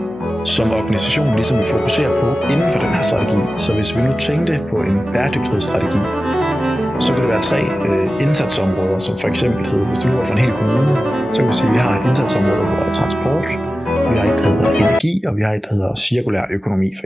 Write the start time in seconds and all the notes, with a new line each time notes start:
Already playing: B1 B3 F#4 B4
0.00 F#3
0.19 E2 G#3 G#4 B4
0.30 C#5
0.39 B4
0.48 D#5
0.58 G#3 E4 B4 C#5
0.77 B4
0.94 G#3 E4 B4 C#5
1.05 D#5
1.13 E5
1.25 E5
1.32 E2 F#3 A4 C#5
1.43 D#5
1.51 E5
1.61 D#5
1.67 F#3 C#4 G#4 A4 C#5
1.77 F#5
1.85 E5
1.96 D#5
2.04 F#3 C#4 A4 C#5
2.41 B1 F#3 B3 F#4 B4 D#5
2.60 E5
2.79 G#2 G#3 B3 E4 B4 F#5
2.99 E5
3.17 B1 A3 B3 F#4 B4 D#5
3.27 C#5
3.36 B4
3.47 D#5
3.55 E2 G#3 G#4 D#5
3.95 G#3 B3 B4 E5
4.37 G#3 B3 B4
4.75 E2 G3 B3
4.87 C4
4.94 B3 B4
5.06 D4
5.12 B2 C4 A4
5.31 C3 B3
5.49 B2 E3 C4 G4
5.60 D4
5.67 E4 B4
5.78 E4
5.84 E2 E3 C4 C5
5.96 D4
6.04 E4 A4
6.15 D4
6.23 C3 C4 A4
6.33 F#4
6.40 D3 E4
6.52 D4
6.59 C3 C4
6.77 A3 A4
6.95 B1 D#3 B3 B4
7.05 E4
7.13 D#4 B4
7.24 F#4
7.31 F#2 D#3 E4
7.50 G2 D#4
7.68 G2 E3 E4
7.80 D4
7.88 E4 B4
7.99 E4
8.07 B1 F#3 D#4 F#4
8.27 B4
8.46 F#2
8.66 G2
8.86 F#2
9.06 B4
9.25 E2 G3 B3 G4
9.36 C4
9.44 B3 B4
9.55 D4
9.63 B2 C4
9.82 C3 B3
10.00 B2 C4 E4
10.13 D4
10.19 E4 B4
10.30 E4
10.37 A1 F#3 C4 C5
10.48 D4
10.56 E4 A4
10.67 D4
10.75 A2 C4
10.86 F#4
10.93 B2 E4
11.05 D4
11.11 A2 C4 A4
11.29 A3 A4
11.48 B1 D#3 B3
11.59 C4
11.67 B3 D#4 F#4
11.78 D#4
11.84 G2 E3 D4 B4
12.04 C4 E4 G4
12.16 D4
12.22 B1 A3 D#4 F#4
12.43 D#4 F#4 A4
12.63 E2 G3 E4 G4
12.84 G4
13.04 B2 G3
13.25 C3 A3
13.46 B2 G3
13.66 B3 G4
13.85 E2 G#3 B3 B4
13.96 C#4 C#5
14.05 B3 E4 G#4 B4
14.16 D#4 D#5
14.25 B3 C#4 E4 G#4 C#5
14.43 B3 E4 G#4 B4
14.63 B3 C#4 E4 G#4 C#5
14.74 D#4 D#5
14.81 B3 E4 G#4 E5
14.92 E4 E5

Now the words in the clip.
som organisationen ligesom vil fokusere på inden for den her strategi. Så hvis vi nu tænkte på en bæredygtighedsstrategi, så kunne det være tre øh, indsatsområder, som for eksempel hed, hvis det nu var for en hel kommune, så kan vi sige, at vi har et indsatsområde, der hedder transport, vi har et, der hedder energi, og vi har et, der hedder cirkulær økonomi for